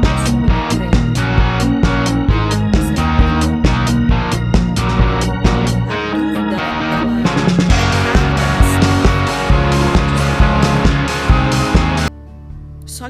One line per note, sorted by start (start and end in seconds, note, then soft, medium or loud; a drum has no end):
0.00 0.40 C2 medium
0.00 1.14 D#4 medium
0.00 2.26 A#4 medium
0.00 0.47 F#5 medium
0.00 2.25 A#5 medium
0.00 kick loud
0.00 snare loud
0.04 0.25 D#3 medium
0.04 0.25 A#3 medium
0.04 0.26 D#4 loud
0.26 0.46 D#3 medium
0.26 0.47 A#3 medium
0.26 closed hi-hat medium
0.48 0.57 A#1 loud
0.48 0.70 A#2 medium
0.48 0.70 D#3 medium
0.48 0.71 A#3 medium
0.48 1.15 F5 medium
0.48 kick loud
0.70 0.89 A#1 medium
0.70 0.92 A#2 medium
0.70 0.92 D#3 medium
0.70 closed hi-hat medium
0.93 1.12 A#2 medium
0.93 1.15 A#2 medium
0.93 1.15 D#3 medium
0.93 kick loud
0.93 snare loud
1.15 1.70 A#1 loud
1.15 1.37 A#3 medium
1.15 2.27 C#4 medium
1.15 1.38 C#4 medium
1.15 1.38 F#4 loud
1.15 2.28 F#5 medium
1.15 closed hi-hat medium
1.38 1.60 A#3 medium
1.38 1.60 C#4 medium
1.38 1.61 F#4 medium
1.38 kick loud
1.60 1.82 A#3 medium
1.60 1.82 C#4 medium
1.60 closed hi-hat medium
1.83 2.20 A#1 medium
1.83 2.05 A#3 medium
1.83 2.05 C#4 medium
1.83 2.06 F#4 medium
1.83 kick loud
1.83 snare loud
2.06 2.27 A#3 medium
2.06 2.27 C#4 medium
2.06 closed hi-hat medium
2.28 2.65 G#1 loud
2.28 2.50 G#3 medium
2.28 2.96 D#4 medium
2.28 2.51 D#4 medium
2.28 2.51 G#4 medium
2.28 7.21 A#4 medium
2.28 2.96 G#5 soft
2.28 4.74 A#5 medium
2.28 kick loud
2.51 2.72 G#3 medium
2.51 2.73 D#4 medium
2.51 closed hi-hat loud
2.74 2.92 D2 medium
2.74 2.95 G#3 medium
2.74 2.95 D#4 medium
2.74 kick loud
2.74 snare loud
2.96 3.52 D#2 loud
2.96 3.18 D#3 medium
2.96 3.19 A#3 medium
2.96 4.76 D#4 medium
2.96 3.19 D#4 medium
2.96 4.09 F#5 medium
2.96 closed hi-hat medium
3.19 3.41 D#3 medium
3.19 3.41 A#3 medium
3.19 3.42 D#4 medium
3.19 kick loud
3.41 3.63 D#3 medium
3.41 3.63 A#3 medium
3.41 closed hi-hat medium
3.64 4.01 B1 medium
3.64 3.86 D#3 medium
3.64 3.86 A#3 medium
3.64 3.87 D#4 loud
3.64 kick loud
3.64 snare loud
3.87 4.08 D#3 medium
3.87 4.08 A#3 medium
3.87 closed hi-hat loud
4.09 4.18 A#1 medium
4.09 4.31 A#2 medium
4.09 4.31 F3 medium
4.09 4.32 A#3 medium
4.09 4.77 F5 medium
4.09 kick loud
4.32 4.50 A#1 medium
4.32 4.53 A#2 medium
4.32 4.53 F3 medium
4.32 closed hi-hat loud
4.54 4.72 A#2 medium
4.54 4.75 A#2 medium
4.54 4.75 F3 medium
4.54 kick loud
4.54 snare loud
4.76 5.32 A#1 loud
4.76 4.98 A#2 medium
4.76 4.99 F#3 medium
4.76 4.99 A#3 medium
4.76 5.89 C#4 medium
4.76 5.89 F#5 medium
4.76 7.23 A#5 medium
4.76 closed hi-hat medium
4.88 snare soft
4.99 5.21 A#2 medium
4.99 5.22 F#3 medium
4.99 5.22 A#3 medium
4.99 kick loud
5.21 5.43 A#2 medium
5.21 5.43 F#3 medium
5.21 closed hi-hat medium
5.44 5.81 A#1 medium
5.44 5.66 A#2 medium
5.44 5.66 F#3 medium
5.44 5.67 A#3 loud
5.44 kick loud
5.44 snare loud
5.67 5.88 A#2 medium
5.67 5.88 F#3 medium
5.67 closed hi-hat medium
5.90 6.11 G#3 medium
5.90 7.24 D#4 medium
5.90 6.12 D#4 medium
5.90 6.12 G#4 loud
5.90 6.57 G#5 soft
6.13 6.33 G#3 medium
6.13 6.33 D#4 medium
6.35 6.56 G#3 medium
6.35 6.56 D#4 medium
6.58 6.79 D#3 medium
6.58 6.79 A#3 medium
6.58 6.79 D#4 medium
6.58 7.25 F#5 medium
6.80 7.01 D#3 medium
6.80 7.01 A#3 medium
6.80 7.02 D#4 medium
7.02 7.22 D#3 medium
7.02 7.23 A#3 medium
7.25 7.46 C#3 medium
7.25 7.46 F3 medium
7.25 7.47 G#3 loud
7.25 7.70 C#4 medium
7.25 7.70 G#4 medium
7.25 7.70 F5 medium
7.25 7.70 G#5 medium
7.25 snare medium
7.36 snare medium
7.47 7.68 C#3 medium
7.47 7.68 F3 medium
7.47 snare medium
7.59 snare medium
7.69 7.88 F#1 medium
7.69 8.13 F#2 medium
7.69 8.14 C#3 loud
7.69 8.15 F#3 loud
7.69 8.16 A#3 loud
7.69 8.16 C#4 medium
7.69 9.49 F#4 medium
7.69 8.16 F#4 loud
7.69 9.49 A#4 medium
7.69 11.27 C#5 medium
7.69 9.49 A#5 medium
7.69 kick loud
7.69 crash loud
7.92 8.02 F#1 medium
7.92 open hi-hat medium
8.14 8.52 C#2 medium
8.14 8.36 F#2 medium
8.14 8.37 C#3 medium
8.14 8.38 F#3 medium
8.14 8.39 A#3 medium
8.14 8.39 C#4 medium
8.14 8.39 F#4 medium
8.14 kick loud
8.14 snare loud
8.37 8.60 F#2 medium
8.37 8.61 C#3 medium
8.37 8.61 F#3 medium
8.37 8.62 A#3 medium
8.37 8.62 C#4 medium
8.37 8.63 F#4 medium
8.37 open hi-hat medium
8.60 8.97 F#1 medium
8.60 9.04 F#2 medium
8.60 9.05 C#3 medium
8.60 9.05 F#3 medium
8.60 9.06 A#3 medium
8.60 9.07 C#4 loud
8.60 9.07 F#4 loud
8.60 kick loud
8.82 snare medium
8.82 open hi-hat medium
9.05 9.24 F#1 loud
9.05 9.26 F#2 medium
9.05 9.27 C#3 medium
9.05 9.28 F#3 medium
9.05 9.29 A#3 medium
9.05 9.29 C#4 medium
9.05 9.29 F#4 loud
9.05 kick loud
9.05 snare loud
9.27 9.49 F#2 medium
9.27 9.49 C#3 loud
9.27 9.49 F#3 medium
9.27 9.50 A#3 medium
9.27 9.50 C#4 medium
9.27 9.50 F#4 loud
9.27 open hi-hat medium
9.50 9.86 C#2 medium
9.50 9.95 C#3 loud
9.50 9.96 F3 medium
9.50 9.97 G#3 medium
9.50 9.97 C#4 medium
9.50 11.28 F4 medium
9.50 9.97 F4 loud
9.50 11.28 A#4 medium
9.50 12.08 G#5 medium
9.50 kick loud
9.72 open hi-hat medium
9.95 10.32 C#2 medium
9.95 10.17 C#3 medium
9.95 10.18 F3 medium
9.95 10.20 G#3 medium
9.95 10.19 C#4 medium
9.95 10.20 F4 medium
9.95 kick loud
9.95 snare loud
10.18 10.39 C#3 medium
10.18 10.40 F3 medium
10.18 10.41 G#3 medium
10.18 10.41 C#4 medium
10.18 10.42 F4 loud
10.18 open hi-hat medium
10.40 10.77 C#2 medium
10.40 10.83 C#3 medium
10.40 10.84 F3 loud
10.40 10.85 G#3 medium
10.40 10.85 C#4 medium
10.40 10.86 F4 medium
10.40 kick loud
10.63 snare medium
10.63 open hi-hat medium
10.85 11.03 C#2 loud
10.85 11.06 C#3 medium
10.85 11.07 F3 medium
10.85 11.07 G#3 medium
10.85 11.08 C#4 medium
10.85 11.09 F4 loud
10.85 kick loud
10.85 snare loud
11.08 11.29 C#3 medium
11.08 11.29 F3 medium
11.08 11.29 G#3 loud
11.08 11.30 C#4 loud
11.08 11.30 F4 loud
11.08 snare soft
11.08 open hi-hat medium
11.29 11.48 C2 medium
11.29 11.73 C3 loud
11.29 11.74 D#3 loud
11.29 11.75 G#3 loud
11.29 11.75 C4 loud
11.29 12.08 D#4 medium
11.29 12.08 G#4 medium
11.29 11.75 G#4 loud
11.29 12.08 C5 medium
11.29 kick loud
11.52 11.61 C2 medium
11.52 open hi-hat loud
11.74 12.08 D#2 medium
11.74 11.96 C3 medium
11.74 11.97 D#3 medium
11.74 11.98 G#3 medium
11.74 11.98 C4 medium
11.74 11.99 G#4 loud
11.74 kick loud
11.74 snare loud
11.97 12.08 C3 medium
11.97 12.08 D#3 medium
11.97 12.08 G#3 medium
11.97 12.08 C4 medium
11.97 12.08 G#4 medium
11.97 open hi-hat medium